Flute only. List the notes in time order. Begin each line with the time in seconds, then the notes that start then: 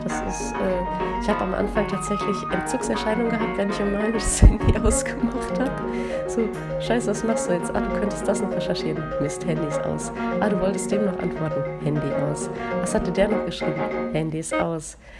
0.12 F#5
0.27 G#5
0.72 A#5
1.30 B5
1.92 D#6
2.51 F#5
2.68 G#5
2.96 F#5
3.26 F5
3.58 D#5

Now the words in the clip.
Das ist, äh, ich habe am Anfang tatsächlich Entzugserscheinungen gehabt, wenn ich um neun das Handy ausgemacht habe. So, scheiße, was machst du jetzt? Ah, du könntest das noch recherchieren. Mist, Handys aus. Ah, du wolltest dem noch antworten. Handy aus. Was hatte der noch geschrieben? Handys aus.